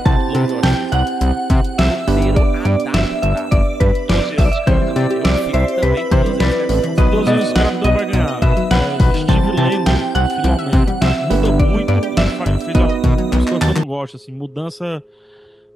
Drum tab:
HH |x-xxx-xxx-xxx-ox|x-xxx-xxx-xxx-ox|x-xxx-xxx-xxx-ox|x-xxx-xxx-xxx-ox|
CP |----------------|----------------|----------------|----------------|
SD |----o-------o---|----o-------o---|----o-------o---|----o-------o---|
BD |o---------o-----|o-------o-o---o-|o---------o-----|o---------o---o-|

HH |x-xxx-xxx-xxx-ox|x-xxx-xxx-xxx-ox|
CP |----------------|------------xxxx|
SD |----o-------o---|----o-----------|
BD |o---------o-----|o-------o-o-----|